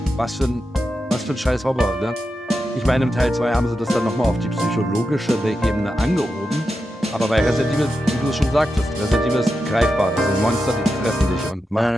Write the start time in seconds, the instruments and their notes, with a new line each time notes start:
Already playing: grand piano G#2 D#3 C4 G#4
0.06 kick, closed hi-hat
0.41 kick, closed hi-hat
0.75 grand piano D#4 C5, kick, closed hi-hat
1.11 snare, closed hi-hat
1.45 kick, closed hi-hat
1.79 grand piano F4 D5, kick, closed hi-hat
2.16 closed hi-hat
2.48 grand piano F4 D5, snare, closed hi-hat
2.84 grand piano A#2 F3 D4, kick, closed hi-hat
3.17 grand piano D4 A#4, kick, closed hi-hat
3.55 kick, closed hi-hat
3.87 grand piano F4 C5, snare, closed hi-hat
4.08 snare
4.24 grand piano A#2 F3 D4, kick, closed hi-hat
4.58 grand piano A#2 F3 D4 F4 C5, closed hi-hat
4.95 closed hi-hat
5.27 grand piano D4 A#4, snare, closed hi-hat
5.62 grand piano D#4 C5, kick, closed hi-hat
5.99 kick, snare
6.16 snare
6.51 snare
6.68 snare
7.03 snare
7.20 snare
7.37 string section D#2 D#3 G4 D5, grand piano D#2 A#2 D#4 G4 A#4 D5, kick, crash
7.55 open hi-hat
7.73 hi-hat pedal, open hi-hat
7.90 hi-hat pedal, open hi-hat
8.07 snare, hi-hat pedal, open hi-hat
8.25 hi-hat pedal
8.42 kick, hi-hat pedal, open hi-hat
8.60 open hi-hat
8.77 kick, hi-hat pedal, open hi-hat
8.95 hi-hat pedal, open hi-hat
9.11 grand piano D#4 G4 A#4 D5, kick, hi-hat pedal, open hi-hat
9.29 hi-hat pedal, open hi-hat
9.47 snare, hi-hat pedal, open hi-hat
9.64 snare, hi-hat pedal
9.81 grand piano D#4 G4 A#4 D5, kick, hi-hat pedal, open hi-hat
9.99 open hi-hat
10.16 grand piano C2 G2 D#4 G4 A#4 C5, string section C3 G3 A#4 D#5, hi-hat pedal, open hi-hat
10.34 hi-hat pedal, open hi-hat
10.51 hi-hat pedal, open hi-hat
10.68 hi-hat pedal, open hi-hat
10.86 snare, hi-hat pedal, open hi-hat
11.03 hi-hat pedal, open hi-hat
11.20 kick, hi-hat pedal, open hi-hat
11.38 hi-hat pedal, open hi-hat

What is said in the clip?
Was für ein, was für ein scheiß Horror, ne? Ich meine, im Teil 2 haben sie das dann nochmal auf die psychologische Ebene angehoben. Aber bei Resident Evil, wie du es schon sagtest, Resident Evil ist greifbar. Das sind Monster, die fressen dich und machen, Ja.